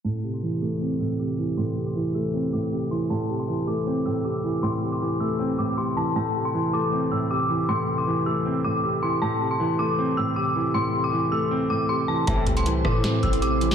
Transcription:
<<
  \new Staff \with { instrumentName = "Synth bell" } { \time 4/4 \key a \minor \tempo 4 = 157 a''8. c'''8. d'''8 r8 e'''8 d'''4 | c'''8. d'''8. e'''8 r8 d'''4 c'''8 | a''8. c'''8. d'''8 r8 e'''8 d'''4 | c'''8. d'''8. e'''8 r8 d'''8 c'''8 a''8 |
a''8. c'''8. d'''8 r8 e'''8 d'''4 | c'''8. d'''8. e'''8 r8 d'''4 c'''8 | a''8. c'''8. d'''8 r8 e'''8 d'''4 | c'''8. d'''8. e'''8 r8 d'''8 c'''8 a''8 |
a''8. c'''8. d'''8 r8 e'''8 d'''4 | }
  \new Staff \with { instrumentName = "Ambient pad" } { \time 4/4 \key a \minor r1 | r1 | r1 | r1 |
r1 | r1 | r1 | r1 |
<a e' c''>1 | }
  \new Staff \with { instrumentName = "Grand piano" } { \clef bass \time 4/4 \key a \minor a,8 c8 e8 a8 c'8 a,8 c8 e8 | a,8 c8 e8 a8 c'8 a,8 c8 e8 | a,8 c8 e8 a8 c'8 a,8 c8 e8 | a,8 c8 e8 a8 c'8 a,8 c8 e8 |
a,8 c8 e8 a8 c'8 a,8 c8 e8 | a,8 c8 e8 a8 c'8 a,8 c8 e8 | a,8 c8 e8 a8 c'8 a,8 c8 e8 | a,8 c8 e8 a8 c'8 a,8 c8 e8 |
a,8 c8 e8 a8 c'8 a,8 c8 e8 | }
  \new Staff \with { instrumentName = "Brass ensemble" } { \clef bass \time 4/4 \key a \minor r1 | r1 | r1 | r1 |
r1 | r1 | r1 | r1 |
<a, c e>8. r2. r16 | }
  \new Staff \with { instrumentName = "808-style bass" } { \clef bass \time 4/4 \key a \minor r1 | r1 | r1 | r1 |
r1 | r1 | r1 | r1 |
a,,8 c,4 a,4 a,,4. | }
  \new DrumStaff \with { instrumentName = "Drums" } \drummode { \time 4/4 r4 r4 r4 r4 | r4 r4 r4 r4 | r4 r4 r4 r4 | r4 r4 r4 r4 |
r4 r4 r4 r4 | r4 r4 r4 r4 | r4 r4 r4 r4 | r4 r4 r4 r4 |
<hh bd>8 <hh bd>16 hh16 hh8 <bd ss>8 <hh sn>8 <hh bd>16 hh16 hh8 hh16 sn16 | }
>>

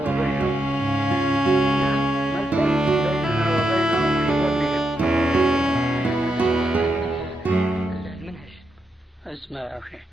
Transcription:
<<
  \new Staff \with { instrumentName = "Nylon-string guitar" } { \time 7/8 \key fis \minor \tempo 4 = 85 eis'8 fis'4 eis'8 fis'8 gis'4 | e'8 fis'4 e'8 fis'8 gis'4 | e'8 fis'4 e'8 fis'8 gis'4 | fis'8 r2. | }
  \new Staff \with { instrumentName = "Viola" } { \time 7/8 \key fis \minor cis'2.~ cis'8 | d'4 e'4. d'4 | cis'4. b4. r8 | a8 r2. | }
  \new Staff \with { instrumentName = "String section" } { \time 7/8 \key fis \minor <cis gis' eis''>2.~ <cis gis' eis''>8 | <d a fis'>2.~ <d a fis'>8 | <b, gis e'>2.~ <b, gis e'>8 | <fis a gis'>8 r2. | }
  \new Staff \with { instrumentName = "Cello" } { \clef bass \time 7/8 \key fis \minor cis,4 gis,4 cis,4. | d,4 a,4 d,4. | e,4 b,4 e,4. | fis,8 r2. | }
>>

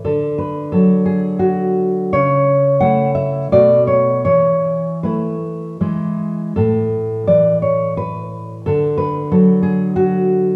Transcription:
\new Staff \with { instrumentName = "Nylon-string guitar" } { \time 3/4 \key a \major \tempo 4 = 86 << { a'8 b'8 a'8 gis'8 fis'4 | cis''4 fis''8 e''8 d''8 cis''8 | cis''4 b'4 r4 | a'4 d''8 cis''8 b'4 |
a'8 b'8 a'8 gis'8 fis'4 | } \\ { d4 fis2 | cis4 <a e'>4 <b, a fis'>4 | e4 <a e'>4 <e gis e'>4 | a,4 e2 |
d4 fis2 | } >> }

